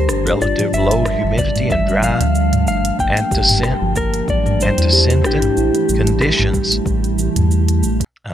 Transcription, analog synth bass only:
0.00 0.10 D2 loud
0.09 0.34 G1 medium
0.41 0.54 G1 medium
0.73 1.16 G1 loud
1.24 1.64 G1 loud
1.70 2.13 G1 loud
2.20 2.68 D2 loud
2.67 2.92 G1 medium
2.99 3.12 G1 medium
3.31 3.74 G1 loud
3.81 4.22 G1 loud
4.28 4.71 A1 medium
4.78 5.27 E2 medium
5.25 5.50 A1 medium
5.57 5.70 A1 medium
5.89 6.32 A1 loud
6.39 6.80 A1 loud
6.86 7.29 A1 loud
7.36 7.84 E2 loud
7.83 8.05 A1 medium

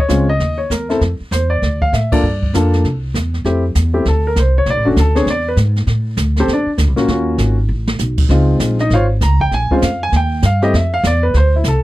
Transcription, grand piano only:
0.00 0.28 C#5 medium
0.09 0.27 G#3 medium
0.09 0.27 C4 soft
0.09 0.27 C#4 medium
0.09 0.27 F4 medium
0.29 0.58 D#5 medium
0.58 0.70 C#5 medium
0.71 0.99 A#4 medium
0.89 1.00 A3 medium
0.89 1.00 C4 medium
0.89 1.00 E4 medium
0.89 1.00 A4 medium
1.32 1.50 C5 medium
1.50 1.79 D5 medium
1.82 1.93 F5 loud
1.94 2.12 E5 medium
2.12 2.22 A#3 medium
2.12 2.22 D4 medium
2.12 2.22 F4 medium
2.12 2.22 A4 medium
2.12 2.51 D5 medium
2.54 2.84 A#3 medium
2.54 2.85 D4 medium
2.54 2.84 F4 medium
2.54 2.85 A4 medium
3.45 3.62 A3 medium
3.45 3.62 C4 medium
3.45 3.62 E4 medium
3.45 3.62 G4 medium
3.94 4.04 A3 medium
3.94 4.04 C4 medium
3.94 4.04 E4 medium
3.94 4.04 G4 medium
4.08 4.25 A4 medium
4.27 4.37 A#4 medium
4.39 4.56 C5 medium
4.58 4.67 C#5 medium
4.70 4.87 D5 loud
4.85 4.95 A3 medium
4.85 4.95 C#4 medium
4.85 4.95 D4 medium
4.85 4.95 F#4 medium
5.00 5.17 A4 medium
5.15 5.26 B3 medium
5.15 5.25 C4 medium
5.15 5.26 D4 medium
5.15 5.26 G#4 medium
5.15 5.27 C#5 medium
5.30 5.47 D5 medium
5.48 5.54 B4 medium
6.40 6.49 C4 medium
6.40 6.49 G4 medium
6.40 6.49 A4 medium
6.40 6.49 C5 medium
6.53 6.69 D4 medium
6.53 6.69 D5 medium
6.96 7.07 A#3 medium
6.96 7.07 C#4 medium
6.96 7.07 F4 medium
6.96 7.07 F#4 medium
7.08 7.54 A#3 medium
7.08 7.54 C#4 medium
7.08 7.54 F4 soft
7.08 7.55 F#4 medium
8.30 8.76 G#3 medium
8.30 8.76 C4 medium
8.30 8.76 D#4 medium
8.30 8.76 F4 medium
8.81 8.91 D#4 medium
8.81 8.91 D#5 medium
8.93 9.05 F4 medium
8.93 9.04 C5 medium
8.93 9.05 C#5 medium
8.93 9.04 F5 medium
9.23 9.40 A#5 medium
9.41 9.52 G5 loud
9.54 9.71 G#5 loud
9.71 9.81 G#3 medium
9.71 9.81 C4 medium
9.71 9.81 C#4 medium
9.71 9.81 F4 medium
9.71 9.83 C5 medium
9.84 10.01 F5 medium
10.03 10.13 G#5 loud
10.16 10.43 G5 medium
10.46 10.63 F5 medium
10.62 10.72 A3 medium
10.62 10.72 C4 medium
10.62 10.72 E4 medium
10.62 10.72 G4 medium
10.62 10.74 D#5 medium
10.76 10.93 E5 medium
10.94 11.04 F5 loud
11.07 11.24 D5 medium
11.23 11.34 B4 medium
11.37 11.54 C5 medium
11.56 11.65 E4 medium
11.68 11.82 A4 medium

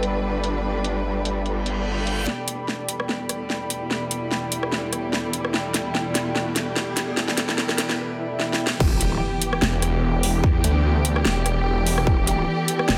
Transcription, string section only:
0.00 2.24 G3 medium
0.00 2.24 D4 medium
0.00 2.24 B4 medium
2.27 8.76 E2 medium
2.27 8.76 B2 medium
2.27 8.76 G3 medium
8.80 12.98 E3 medium
8.80 12.98 B3 medium
8.80 12.98 G4 medium

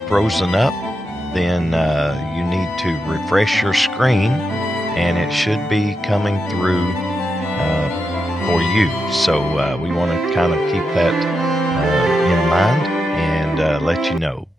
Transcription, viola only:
0.35 0.43 B3 soft
0.84 0.92 A3 soft
1.35 1.43 A3 soft
1.59 1.64 F#3 soft
1.73 1.81 A3 soft
1.99 2.03 C4 soft
2.10 3.08 B3 soft
3.06 3.33 C4 soft
3.31 3.54 D4 soft
3.55 4.01 D4 soft
4.03 4.52 B3 soft
4.51 4.99 A3 soft
5.00 5.48 A3 soft
5.49 5.78 A3 soft
5.99 6.44 B3 soft
6.48 6.56 A3 soft
6.73 6.97 B3 soft
6.96 7.46 C4 soft
7.44 7.92 D4 soft
7.92 8.41 C4 medium
8.40 8.89 G3 medium
8.89 9.67 G3 soft
9.90 10.40 C4 medium
10.39 10.89 D3 medium
10.87 11.83 E3 medium
11.84 12.82 F3 medium
12.81 13.59 G3 medium
13.81 14.18 C4 medium

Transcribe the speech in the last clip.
frozen up, then uh, you need to refresh your screen and it should be coming through uh, for you. So uh, we want to kind of keep that in mind and let you know.